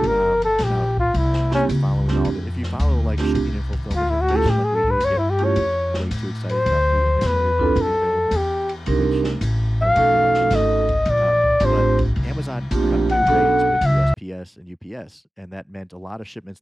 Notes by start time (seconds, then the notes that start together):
0.03 G1 A#4, ride
0.42 A4, ride
0.59 A#1, snare, hi-hat pedal, ride
0.64 G4
0.97 F4, kick
1.14 C2 E4, ride
1.33 snare
1.51 A#3 C4 C#4 E4 G4, snare
1.69 C#2, hi-hat pedal, ride
2.08 A3 C4 D4 F4 G4, snare
2.25 F2, ride
2.63 snare
2.79 D2, hi-hat pedal, ride
3.18 A3 C4 D4 F4 G4, snare, ride
3.34 C2, ride
3.73 kick, ride
3.90 D2, hi-hat pedal, ride
3.96 F4
4.10 E4
4.21 F#4
4.28 A3 C#4 E4 F4 G4, ride
4.36 A4
4.45 A2, snare, ride
4.50 G4
4.64 G#4
4.75 A4
4.84 kick
4.91 B4
5.00 G2 C#5, hi-hat pedal, ride
5.18 E4
5.30 G4
5.39 A3 C#4 E4 F4 G4, ride
5.45 C#5
5.56 F2, ride
5.94 snare
6.11 A2, hi-hat pedal, ride
6.49 C5, ride
6.66 D2, ride
7.21 E2, snare, hi-hat pedal, ride
7.26 B4
7.58 C4 D4 E4 F4 A4, kick
7.76 F2, ride
7.81 A4
8.31 E2, hi-hat pedal, ride
8.36 G4
8.69 ride
8.86 C2 C4 D4 D#4 G4 A#4, ride
9.24 snare
9.41 A1, hi-hat pedal, ride
9.82 F5
9.96 B1 A3 C#4 D#4 F#4 A4, ride
10.34 snare
10.51 G#1, snare, hi-hat pedal, ride
10.55 D#5
10.89 kick, ride
11.06 A#1, ride
11.10 D5
11.44 kick
11.60 A1 A3 C4 D4 F4 G4, hi-hat pedal, ride
11.65 C5
11.99 kick, ride
12.16 C2, ride
12.71 A#1 A3 C4 D4 F4 G4, hi-hat pedal, ride
13.09 F#5, ride
13.26 B1 B3 C#4 D4 F#4 A4, ride
13.81 C#2, hi-hat pedal, ride
13.85 E5